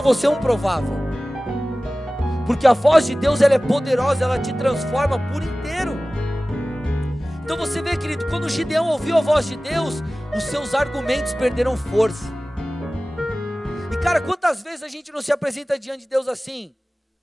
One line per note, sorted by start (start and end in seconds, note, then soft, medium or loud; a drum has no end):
0.00 0.28 A#2 soft
0.00 1.45 C#3 medium
0.00 0.72 E3 soft
0.00 0.75 G#3 medium
0.00 0.75 A#3 medium
0.00 0.75 E4 medium
0.00 0.25 C5 medium
0.00 0.25 C6 medium
0.04 0.39 A#1 medium
0.04 0.72 G#3 soft
0.04 0.29 G#3 soft
0.04 0.73 C#4 medium
0.04 0.30 C#4 medium
0.04 0.30 E4 soft
0.29 0.37 A#4 medium
0.29 0.36 C#5 medium
0.29 0.36 E5 medium
0.29 0.36 A#5 medium
0.40 0.75 G#1 medium
0.40 0.64 A#2 medium
0.40 0.65 G#3 medium
0.40 0.65 C#4 medium
0.40 0.66 E4 medium
0.75 1.11 G1 medium
0.75 1.00 D#3 soft
0.75 1.47 G3 medium
0.75 1.32 G3 soft
0.75 1.47 B3 medium
0.75 1.32 B3 soft
0.75 1.00 C#4 medium
0.75 1.32 C#4 soft
0.75 1.47 D#4 medium
0.75 1.01 G4 medium
0.75 1.01 B4 medium
1.11 1.46 B1 medium
1.11 1.36 D#3 medium
1.11 1.36 C#4 medium
1.11 1.37 G4 medium
1.11 1.37 B4 medium
1.35 1.47 G5 medium
1.46 1.82 G#1 medium
1.46 2.90 B2 medium
1.46 1.74 F#3 soft
1.46 1.72 G#3 soft
1.46 2.90 G#3 medium
1.46 1.74 A#3 soft
1.46 2.90 A#3 medium
1.46 1.74 B3 medium
1.46 1.72 B3 soft
1.46 2.90 F#4 medium
1.46 1.73 F#4 soft
1.46 1.70 F#5 medium
1.50 1.73 A#4 soft
1.72 1.84 A#4 medium
1.83 2.18 B1 medium
1.83 2.07 G#3 medium
1.83 2.08 B3 medium
1.83 2.08 F#4 medium
1.83 2.08 A#4 medium
1.83 2.06 D#5 medium
2.07 2.19 F#5 medium
2.18 2.54 D#2 loud
2.18 2.40 F#3 soft
2.18 2.43 G#3 soft
2.18 2.40 A#3 soft
2.18 2.43 B3 soft
2.18 2.40 B3 soft
2.18 2.44 F#4 medium
2.18 2.44 A#4 soft
2.18 3.24 G#5 medium
2.53 2.90 G#2 medium
2.53 2.78 G#3 medium
2.53 2.79 B3 medium
2.53 2.79 F#4 medium
2.53 2.80 A#4 medium
2.89 3.26 F#2 medium
2.89 3.59 E3 medium
2.89 3.62 E3 medium
2.89 3.14 F#3 medium
2.89 3.60 F#3 soft
2.89 3.59 G#3 soft
2.89 4.33 B3 medium
2.89 3.60 B3 medium
2.89 3.15 E4 medium
2.89 3.62 G#4 medium
2.89 3.16 A4 medium
2.89 3.16 B4 medium
3.26 3.61 G#2 medium
3.26 3.51 F#3 medium
3.26 3.51 E4 medium
3.26 3.52 A4 medium
3.26 3.52 B4 medium
3.61 3.97 B2 medium
3.61 3.89 D#3 medium
3.61 3.90 A3 soft
3.61 3.86 B3 medium
3.61 4.33 C4 medium
3.61 3.90 C4 medium
3.61 4.33 D#4 medium
3.61 3.87 D#4 medium
3.61 3.87 A4 medium
3.61 3.88 C5 medium
3.98 4.33 F#2 loud
3.98 4.22 B3 medium
3.98 4.23 D#4 medium
3.98 4.24 A4 medium
3.98 4.24 C5 medium
3.98 4.22 G5 medium
4.22 4.34 F5 medium
4.33 4.69 G#2 medium
4.33 5.76 D#3 medium
4.33 5.73 D#3 soft
4.33 4.58 E3 soft
4.33 5.74 F#3 soft
4.33 5.76 G#3 medium
4.33 5.74 G#3 soft
4.33 4.59 A#3 soft
4.33 5.74 A#3 medium
4.33 4.59 D#4 medium
4.33 5.75 F#4 medium
4.33 7.04 A#4 medium
4.37 4.60 G#4 medium
4.37 4.58 F#5 medium
4.59 4.71 B4 medium
4.70 5.04 D#2 medium
4.70 4.94 E3 medium
4.70 4.95 A#3 medium
4.70 4.95 D#4 medium
4.70 4.96 G#4 medium
4.70 4.94 D#5 medium
4.95 5.27 G#5 medium
5.05 5.40 F#2 loud
5.05 5.30 E3 medium
5.05 5.31 A#3 medium
5.05 5.32 D#4 medium
5.09 5.32 G#4 medium
5.42 5.77 B1 loud
5.42 5.66 E3 medium
5.42 5.66 A#3 medium
5.42 5.67 D#4 medium
5.42 5.67 G#4 medium
5.78 6.12 A#1 medium
5.78 6.49 C#3 medium
5.78 6.04 E3 soft
5.78 6.05 G#3 soft
5.78 7.04 G#3 medium
5.78 6.02 A#3 medium
5.78 6.05 C#4 medium
5.78 6.49 E4 medium
5.78 6.03 E4 medium
5.78 6.03 G#4 medium
5.78 6.03 C#5 medium
6.13 6.48 G#1 medium
6.13 6.38 A#3 medium
6.13 6.38 E4 medium
6.13 6.39 G#4 medium
6.13 6.39 C#5 medium
6.49 6.84 A#1 loud
6.49 7.04 B2 medium
6.49 7.05 D3 soft
6.49 7.05 G#3 soft
6.49 6.74 A#3 medium
6.49 7.05 B3 medium
6.49 7.04 D4 medium
6.49 6.74 D4 medium
6.49 6.75 G#4 medium
6.53 6.75 B4 medium
6.84 7.19 D2 loud
6.84 7.09 A#3 medium
6.84 7.10 D4 medium
6.84 7.10 G#4 medium
6.84 7.10 B4 medium
7.20 7.55 D#2 medium
7.20 7.44 D#3 medium
7.20 8.63 D#3 medium
7.20 7.45 F#3 medium
7.20 8.63 C#4 medium
7.20 7.46 C#4 medium
7.20 8.63 F4 medium
7.20 7.46 F4 soft
7.20 8.63 F#4 medium
7.46 7.63 A#4 medium
7.56 7.91 F2 medium
7.56 7.80 D#3 medium
7.56 7.81 F#3 medium
7.56 7.81 C#4 medium
7.56 7.82 F4 medium
7.61 8.17 G#4 medium
7.91 8.27 F#2 medium
7.91 8.16 D#3 soft
7.91 8.17 F#3 soft
7.91 8.17 C#4 soft
7.91 8.18 F4 medium
8.18 8.62 A#4 medium
8.27 8.63 G#2 medium
8.27 8.52 D#3 medium
8.27 8.52 F#3 medium
8.27 8.53 C#4 medium
8.27 8.53 F4 medium
8.51 8.62 G#3 medium
8.51 8.63 C#4 medium
8.51 8.63 F#4 medium
8.51 8.63 A#4 medium
8.62 8.98 A#2 medium
8.62 8.88 A#2 soft
8.62 10.05 C#3 medium
8.62 9.34 G#3 medium
8.62 8.88 G#3 medium
8.62 10.05 A#3 medium
8.62 8.89 C#4 medium
8.62 9.34 E4 medium
8.67 8.89 E4 medium
8.99 9.34 G#2 medium
8.99 9.24 A#2 medium
8.99 9.35 G#3 medium
8.99 9.24 G#3 medium
8.99 9.35 C#4 medium
8.99 9.25 C#4 medium
8.99 9.25 E4 medium
8.99 9.35 F#4 medium
8.99 9.36 A#4 medium
9.35 9.56 G2 medium
9.35 9.60 D#3 medium
9.35 10.07 G3 medium
9.35 9.60 A#3 medium
9.35 9.61 C#4 medium
9.35 10.06 D#4 medium
9.35 9.61 G4 medium
9.57 muted upright bass stroke soft
9.70 10.05 D#2 loud
9.70 9.95 D#3 medium
9.70 9.91 F3 medium
9.70 9.92 A#3 medium
9.70 9.96 A#3 medium
9.70 9.96 C#4 medium
9.70 9.92 D#4 medium
9.70 9.92 G4 medium
9.70 9.97 G4 medium
10.06 10.41 G#1 medium
10.06 11.49 D#3 medium
10.06 10.31 G#3 soft
10.06 11.49 G#3 medium
10.06 12.91 B3 medium
10.06 10.31 D#4 medium
10.06 11.49 F#4 medium
10.06 10.32 F#4 medium
10.06 10.32 B4 medium
10.33 10.50 D#5 loud
10.43 10.64 B1 medium
10.43 10.67 G#3 medium
10.43 10.68 D#4 medium
10.43 10.68 F#4 medium
10.43 10.68 B4 medium
10.48 11.04 B4 medium
10.66 muted upright bass stroke soft
10.78 11.14 A#1 medium
10.78 11.02 G#3 medium
10.78 11.03 D#4 soft
10.78 11.03 F#4 medium
10.78 11.04 B4 soft
11.05 11.49 D#5 loud
11.15 11.49 B1 medium
11.15 11.38 G#3 medium
11.15 11.39 D#4 medium
11.15 11.39 F#4 medium
11.15 11.40 B4 medium
11.37 11.49 B3 medium
11.37 11.49 E4 medium
11.37 11.49 A4 medium
11.37 11.50 C#5 medium
11.50 11.85 C#2 medium
11.50 11.74 C#3 soft
11.50 12.92 C#3 medium
11.50 12.92 A3 medium
11.50 11.75 B3 soft
11.50 12.92 F4 medium
11.50 11.75 F4 medium
11.50 11.75 A4 medium
11.84 12.21 A1 medium
11.84 12.09 C#3 medium
11.84 12.10 B3 medium
11.84 12.10 F4 medium
11.84 12.11 A4 medium
12.21 12.56 B1 medium
12.21 12.45 C#3 medium
12.21 12.46 B3 medium
12.21 12.47 F4 medium
12.21 12.47 A4 medium
12.57 12.92 E2 loud
12.57 12.81 C#3 medium
12.57 12.81 B3 medium
12.57 12.82 F4 medium
12.57 12.82 A4 medium
12.80 12.92 A#3 medium
12.80 12.92 D#4 medium
12.80 12.92 G#4 medium
12.80 12.93 C#5 medium
12.91 13.06 F#2 medium
12.91 14.32 D#3 medium
12.91 13.17 F#3 medium
12.91 14.32 G#3 medium
12.91 14.32 A#3 medium
12.91 13.18 A#3 medium
12.91 13.18 D#4 medium
12.91 14.32 F#4 medium
12.95 13.18 G#4 medium
13.06 13.17 D#2 medium
13.18 13.28 C#2 medium
13.18 13.35 A#4 medium
13.29 13.63 G#2 medium
13.29 13.53 F#3 medium
13.29 13.53 A#3 medium
13.29 13.54 D#4 medium
13.29 13.54 G#4 medium
13.34 13.90 G#4 medium
13.64 13.77 A#2 medium
13.64 13.88 F#3 soft
13.64 13.89 A#3 soft
13.64 13.90 D#4 medium
13.64 13.90 G#4 medium
13.77 13.89 F#2 medium
13.90 14.00 D#2 medium
13.90 14.32 A#4 medium
14.00 14.32 F#2 medium
14.00 14.24 F#3 medium
14.00 14.25 A#3 medium
14.00 14.25 D#4 medium
14.00 14.26 G#4 medium
14.23 14.32 A#3 medium
14.23 14.32 D#4 medium
14.23 14.32 G#4 medium
14.23 14.32 C#5 medium